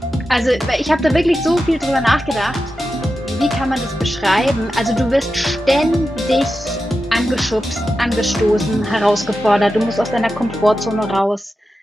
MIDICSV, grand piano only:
0, 0, Header, 1, 2, 480
1, 0, Start_track
1, 0, Tempo, 483871
1, 1093, Time_signature, 4, 2, 24, 8
1, 11102, End_track
2, 0, Start_track
2, 0, Title_t, "Grand piano"
2, 0, Program_c, 0, 0
2, 1080, Note_on_c, 0, 72, 91
2, 1135, Note_off_c, 0, 72, 0
2, 1321, Note_on_c, 0, 79, 96
2, 1801, Note_on_c, 0, 77, 94
2, 1822, Note_off_c, 0, 79, 0
2, 2039, Note_on_c, 0, 79, 107
2, 2055, Note_off_c, 0, 77, 0
2, 2269, Note_off_c, 0, 79, 0
2, 2279, Note_on_c, 0, 80, 105
2, 2334, Note_off_c, 0, 80, 0
2, 2517, Note_on_c, 0, 79, 101
2, 2572, Note_off_c, 0, 79, 0
2, 2757, Note_on_c, 0, 77, 98
2, 2997, Note_on_c, 0, 72, 86
2, 3012, Note_off_c, 0, 77, 0
2, 4406, Note_off_c, 0, 72, 0
2, 4922, Note_on_c, 0, 70, 95
2, 5402, Note_on_c, 0, 74, 99
2, 5422, Note_off_c, 0, 70, 0
2, 5640, Note_on_c, 0, 77, 105
2, 5655, Note_off_c, 0, 74, 0
2, 5869, Note_off_c, 0, 77, 0
2, 5879, Note_on_c, 0, 74, 106
2, 6117, Note_on_c, 0, 72, 95
2, 6133, Note_off_c, 0, 74, 0
2, 6355, Note_on_c, 0, 74, 96
2, 6372, Note_off_c, 0, 72, 0
2, 6597, Note_on_c, 0, 75, 96
2, 6611, Note_off_c, 0, 74, 0
2, 8246, Note_off_c, 0, 75, 0
2, 8760, Note_on_c, 0, 68, 85
2, 9239, Note_on_c, 0, 72, 89
2, 9261, Note_off_c, 0, 68, 0
2, 9481, Note_on_c, 0, 75, 93
2, 9493, Note_off_c, 0, 72, 0
2, 9722, Note_on_c, 0, 74, 101
2, 9734, Note_off_c, 0, 75, 0
2, 9964, Note_on_c, 0, 72, 93
2, 9975, Note_off_c, 0, 74, 0
2, 10444, Note_on_c, 0, 70, 85
2, 10463, Note_off_c, 0, 72, 0
2, 10671, Note_off_c, 0, 70, 0
2, 10683, Note_on_c, 0, 68, 75
2, 11102, Note_off_c, 0, 68, 0
2, 11102, End_track
0, 0, End_of_file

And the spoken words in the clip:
also ich habe da wirklich so viel drüber nachgedacht. Wie kann man das beschreiben? Also du wirst ständig angeschubst, angestoßen, herausgefordert. Du musst aus deiner Komfortzone raus.